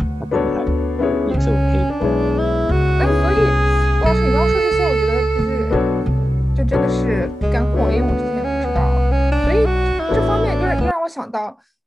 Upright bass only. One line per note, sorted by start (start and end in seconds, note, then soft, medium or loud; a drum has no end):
0.00 0.50 D2 medium
0.53 muted upright bass stroke soft
0.66 1.31 D2 medium
1.34 1.85 C#2 loud
2.01 2.65 B1 medium
2.69 3.33 C#2 medium
3.37 4.01 C2 medium
4.04 4.55 B1 loud
4.57 muted upright bass stroke soft
4.71 5.35 C#2 medium
5.39 5.71 D2 medium
5.72 6.04 B1 medium
6.06 6.70 C2 loud
6.73 7.24 B1 medium
7.27 muted upright bass stroke soft
7.41 8.05 C#2 medium
8.08 8.72 D2 medium
8.76 9.40 C2 medium
9.43 9.94 B1 medium
9.97 muted upright bass stroke soft
10.11 10.75 A1 medium
10.78 10.91 D2 medium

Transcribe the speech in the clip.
那可能还也也是 OK 的。那所以郭老师，你刚刚说这些，我觉得就是就真的是干货，因为我之前也不知道，所以。这方面就是又让我想到，